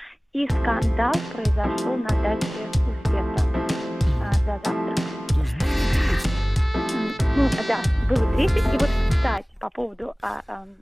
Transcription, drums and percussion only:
0.50 kick loud
0.50 closed hi-hat medium
0.82 kick medium
0.82 closed hi-hat medium
1.14 snare loud
1.14 closed hi-hat medium
1.45 kick medium
1.45 closed hi-hat medium
1.78 closed hi-hat medium
2.09 kick loud
2.09 closed hi-hat medium
2.41 snare loud
2.41 closed hi-hat loud
2.73 kick medium
2.73 closed hi-hat medium
3.05 kick loud
3.05 closed hi-hat medium
3.37 kick medium
3.37 closed hi-hat medium
3.69 snare loud
3.69 closed hi-hat medium
4.01 kick medium
4.01 snare soft
4.01 closed hi-hat medium
4.32 kick medium
4.32 closed hi-hat medium
4.65 closed hi-hat medium
4.97 snare loud
4.97 closed hi-hat loud
5.29 kick medium
5.29 closed hi-hat medium
5.60 kick loud
5.60 closed hi-hat medium
5.60 crash medium
5.92 kick medium
5.92 closed hi-hat medium
6.24 snare loud
6.24 closed hi-hat medium
6.56 kick loud
6.56 closed hi-hat medium
6.89 closed hi-hat medium
7.20 kick loud
7.20 closed hi-hat medium
7.52 snare loud
7.52 closed hi-hat loud
7.84 kick medium
7.84 closed hi-hat medium
8.16 kick loud
8.16 closed hi-hat medium
8.48 kick medium
8.48 closed hi-hat medium
8.80 snare loud
8.80 closed hi-hat medium
9.11 kick loud
9.11 snare soft
9.11 closed hi-hat medium

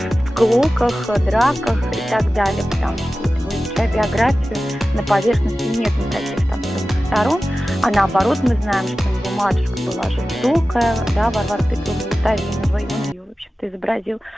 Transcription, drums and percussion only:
0.00 shaker medium
0.11 kick loud
0.11 closed hi-hat medium
0.11 shaker medium
0.26 shaker soft
0.37 open hi-hat loud
0.52 closed hi-hat medium
0.52 shaker medium
0.63 kick loud
0.63 clap loud
0.63 closed hi-hat soft
0.63 shaker medium
0.78 shaker soft
0.89 open hi-hat loud
1.04 closed hi-hat medium
1.04 shaker medium
1.15 kick loud
1.15 closed hi-hat soft
1.15 shaker medium
1.30 shaker soft
1.41 open hi-hat loud
1.56 closed hi-hat medium
1.56 shaker medium
1.67 kick loud
1.67 clap loud
1.67 closed hi-hat medium
1.67 shaker medium
1.82 shaker soft
1.93 open hi-hat loud
2.08 closed hi-hat medium
2.08 shaker medium
2.20 kick loud
2.20 closed hi-hat medium
2.20 shaker medium
2.35 shaker soft
2.46 open hi-hat loud
2.60 closed hi-hat medium
2.60 shaker medium
2.72 kick loud
2.72 clap loud
2.72 closed hi-hat medium
2.72 shaker medium
2.87 shaker soft
2.98 open hi-hat loud
3.13 closed hi-hat medium
3.13 shaker medium
3.24 kick loud
3.24 closed hi-hat medium
3.24 shaker medium
3.39 shaker soft
3.51 open hi-hat loud
3.65 closed hi-hat medium
3.65 shaker medium
3.76 kick loud
3.76 clap loud
3.76 closed hi-hat medium
3.76 shaker medium
3.92 shaker soft
4.03 open hi-hat loud
4.18 closed hi-hat medium
4.18 shaker medium
4.29 kick loud
4.29 closed hi-hat medium
4.29 shaker medium
4.44 shaker soft
4.55 open hi-hat loud
4.70 closed hi-hat medium
4.70 shaker medium
4.81 kick loud
4.81 clap loud
4.81 closed hi-hat medium
4.81 shaker medium
4.97 shaker soft
5.07 open hi-hat loud
5.22 closed hi-hat medium
5.22 shaker medium
5.33 kick loud
5.33 closed hi-hat medium
5.33 shaker medium
5.49 shaker soft
5.59 open hi-hat loud
5.74 closed hi-hat medium
5.74 shaker medium
5.85 kick loud
5.85 clap loud
5.85 closed hi-hat medium
5.85 shaker medium
6.01 shaker soft
6.12 open hi-hat loud
6.26 closed hi-hat medium
6.26 shaker medium
6.37 kick loud
6.37 closed hi-hat medium
6.37 shaker medium
6.53 shaker soft
6.64 open hi-hat loud
6.78 closed hi-hat medium
6.78 shaker medium
6.89 kick loud
6.89 clap loud
6.89 closed hi-hat medium
6.89 shaker medium
7.05 shaker soft
7.16 open hi-hat loud
7.30 closed hi-hat medium
7.30 shaker medium
7.42 closed hi-hat medium
7.42 shaker medium
7.57 shaker soft
7.68 open hi-hat loud
7.83 closed hi-hat medium
7.83 shaker medium
7.94 clap loud
7.94 closed hi-hat medium
7.94 shaker medium
8.09 shaker soft
8.20 open hi-hat loud
8.35 closed hi-hat medium
8.35 shaker medium
8.46 kick loud
8.46 closed hi-hat medium
8.46 shaker medium
8.62 shaker soft
8.73 open hi-hat loud
8.87 closed hi-hat medium
8.87 shaker medium
8.98 kick loud
8.98 clap loud
8.98 closed hi-hat medium
8.98 shaker medium
9.14 shaker soft
9.25 open hi-hat loud
9.39 closed hi-hat medium
9.39 shaker medium
9.51 kick loud
9.51 closed hi-hat medium
9.51 shaker medium
9.66 shaker soft
9.77 open hi-hat loud
9.91 closed hi-hat medium
9.91 shaker medium
10.03 kick loud
10.03 clap loud
10.03 closed hi-hat medium
10.03 shaker medium
10.19 shaker soft
10.30 open hi-hat loud
10.44 closed hi-hat medium
10.44 shaker medium
10.55 kick loud
10.55 closed hi-hat medium
10.55 shaker medium
10.71 shaker soft
10.81 open hi-hat loud
10.96 closed hi-hat medium
10.96 shaker medium
11.07 kick loud
11.07 clap loud
11.07 closed hi-hat medium
11.07 shaker medium
11.23 shaker soft
11.34 open hi-hat loud
11.48 closed hi-hat medium
11.48 shaker medium
11.59 kick loud
11.59 closed hi-hat medium
11.59 shaker medium
11.75 shaker soft
11.86 open hi-hat loud
12.00 closed hi-hat medium
12.00 shaker medium
12.11 kick loud
12.11 clap loud
12.11 closed hi-hat medium
12.11 shaker medium
12.27 shaker soft
12.38 open hi-hat loud
12.52 closed hi-hat medium
12.52 shaker medium
12.64 kick loud
12.64 closed hi-hat soft
12.64 shaker medium
12.79 shaker soft
12.90 open hi-hat loud
13.04 closed hi-hat medium
13.04 shaker medium

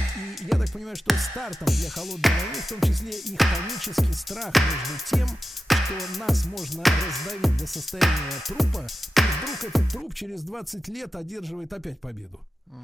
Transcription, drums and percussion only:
0.09 closed hi-hat medium
0.37 closed hi-hat medium
0.52 kick loud
0.67 closed hi-hat soft
0.95 closed hi-hat medium
1.10 finger snap loud
1.10 kick loud
1.24 closed hi-hat medium
1.53 closed hi-hat medium
1.67 kick loud
1.67 crash loud
1.67 shaker medium
1.82 closed hi-hat soft
1.82 shaker soft
1.96 open hi-hat medium
1.96 shaker soft
2.11 closed hi-hat medium
2.11 shaker medium
2.25 kick loud
2.25 clap loud
2.25 shaker medium
2.39 closed hi-hat medium
2.39 shaker medium
2.54 open hi-hat medium
2.54 shaker medium
2.69 closed hi-hat medium
2.69 shaker medium
2.83 kick loud
2.83 shaker medium
2.98 closed hi-hat soft
2.98 shaker soft
3.12 open hi-hat medium
3.12 shaker soft
3.26 closed hi-hat medium
3.26 shaker medium
3.40 kick loud
3.40 clap loud
3.40 shaker medium
3.55 closed hi-hat medium
3.55 shaker medium
3.69 open hi-hat medium
3.69 shaker medium
3.84 closed hi-hat medium
3.84 shaker medium
3.98 kick loud
3.98 shaker medium
4.13 closed hi-hat soft
4.13 shaker soft
4.27 open hi-hat medium
4.27 shaker soft
4.42 closed hi-hat medium
4.42 shaker medium
4.56 kick loud
4.56 clap loud
4.56 shaker medium
4.70 closed hi-hat medium
4.70 shaker medium
4.85 open hi-hat medium
4.85 shaker medium
4.99 closed hi-hat medium
4.99 shaker medium
5.13 kick loud
5.13 shaker medium
5.28 closed hi-hat soft
5.28 shaker soft
5.42 open hi-hat medium
5.42 shaker soft
5.57 closed hi-hat medium
5.57 shaker medium
5.71 kick loud
5.71 clap loud
5.71 shaker medium
5.85 closed hi-hat medium
5.85 shaker medium
6.00 open hi-hat medium
6.00 shaker medium
6.14 closed hi-hat medium
6.14 shaker medium
6.29 kick loud
6.29 shaker medium
6.43 closed hi-hat soft
6.43 shaker medium
6.57 open hi-hat medium
6.57 shaker soft
6.72 closed hi-hat medium
6.72 shaker medium
6.86 kick loud
6.86 clap loud
6.86 shaker medium
7.01 closed hi-hat medium
7.01 shaker medium
7.15 open hi-hat medium
7.15 shaker medium
7.30 closed hi-hat medium
7.30 shaker medium
7.44 kick loud
7.44 shaker medium
7.59 closed hi-hat medium
7.59 shaker medium
7.73 open hi-hat medium
7.73 shaker soft
7.88 closed hi-hat medium
7.88 shaker medium
8.02 kick loud
8.02 clap loud
8.02 shaker medium
8.17 closed hi-hat medium
8.17 shaker medium
8.31 open hi-hat medium
8.31 shaker medium
8.45 closed hi-hat medium
8.45 shaker medium
8.60 kick loud
8.60 shaker medium
8.74 closed hi-hat soft
8.74 shaker medium
8.89 open hi-hat medium
8.89 shaker soft
9.03 closed hi-hat medium
9.03 shaker medium
9.17 kick loud
9.17 clap loud
9.17 shaker medium
9.32 closed hi-hat medium
9.32 shaker medium
9.47 open hi-hat medium
9.47 shaker medium
9.61 closed hi-hat medium
9.61 shaker medium
9.75 kick loud
9.75 shaker medium
9.90 closed hi-hat soft
9.90 shaker medium

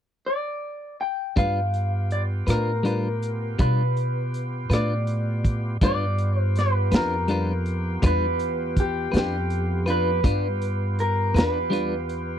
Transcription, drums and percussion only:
1.37 kick medium
1.37 closed hi-hat medium
1.74 closed hi-hat soft
2.11 closed hi-hat soft
2.47 cross-stick medium
2.47 closed hi-hat medium
2.85 closed hi-hat soft
3.22 closed hi-hat soft
3.59 kick medium
3.59 closed hi-hat medium
3.97 closed hi-hat soft
4.34 closed hi-hat soft
4.71 cross-stick medium
4.71 closed hi-hat medium
5.07 closed hi-hat soft
5.45 kick medium
5.45 closed hi-hat soft
5.81 kick medium
5.81 closed hi-hat medium
6.18 closed hi-hat medium
6.55 snare soft
6.55 closed hi-hat medium
6.92 snare loud
6.92 closed hi-hat medium
7.28 closed hi-hat medium
7.66 closed hi-hat medium
8.02 kick medium
8.02 closed hi-hat medium
8.39 closed hi-hat medium
8.76 kick medium
8.76 closed hi-hat medium
9.14 snare medium
9.14 closed hi-hat medium
9.50 closed hi-hat medium
9.87 closed hi-hat medium
10.24 kick loud
10.24 closed hi-hat medium
10.61 closed hi-hat medium
10.99 closed hi-hat medium
11.36 snare medium
11.36 closed hi-hat medium
11.73 closed hi-hat medium
12.09 closed hi-hat soft

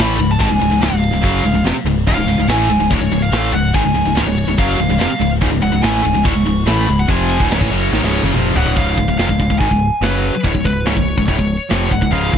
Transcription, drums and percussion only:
0.20 ride medium
0.40 kick loud
0.40 ride loud
0.61 ride medium
0.82 snare loud
0.82 ride loud
1.04 ride medium
1.23 kick loud
1.23 ride loud
1.45 ride medium
1.66 snare loud
1.66 ride loud
1.87 ride medium
2.07 kick loud
2.07 crash loud
2.28 ride medium
2.49 snare loud
2.49 ride loud
2.70 ride medium
2.91 kick loud
2.91 ride loud
3.12 ride medium
3.33 snare loud
3.33 ride loud
3.53 ride medium
3.74 kick loud
3.74 ride loud
3.95 ride medium
4.16 snare loud
4.16 ride loud
4.38 ride medium
4.58 kick loud
4.58 ride loud
4.80 ride medium
5.00 snare loud
5.00 ride loud
5.21 ride medium
5.42 kick loud
5.42 ride loud
5.63 ride medium
5.83 snare loud
5.83 ride loud
6.05 ride medium
6.25 kick loud
6.25 ride loud
6.46 ride medium
6.67 snare loud
6.67 ride loud
6.88 ride medium
7.08 kick loud
7.08 ride loud
7.29 ride medium
7.40 kick loud
7.51 snare loud
7.51 ride loud
7.61 kick loud
7.71 ride medium
7.93 snare medium
8.04 snare medium
8.24 high tom medium
8.34 mid tom medium
8.56 floor tom medium
8.66 floor tom medium
8.77 kick loud
8.77 open hi-hat medium
8.98 kick medium
9.08 kick medium
9.19 snare loud
9.19 open hi-hat medium
9.29 kick medium
9.40 kick medium
9.50 kick medium
9.61 kick loud
9.61 open hi-hat medium
9.71 kick medium
10.03 snare loud
10.03 open hi-hat medium
10.44 kick loud
10.44 open hi-hat medium
10.55 kick medium
10.65 kick medium
10.86 snare loud
10.86 open hi-hat medium
10.97 kick medium
11.18 kick medium
11.28 kick loud
11.28 open hi-hat medium
11.39 kick medium
11.70 snare loud
11.70 open hi-hat medium
11.91 kick medium
12.02 kick medium
12.13 kick medium
12.13 open hi-hat medium
12.34 kick medium

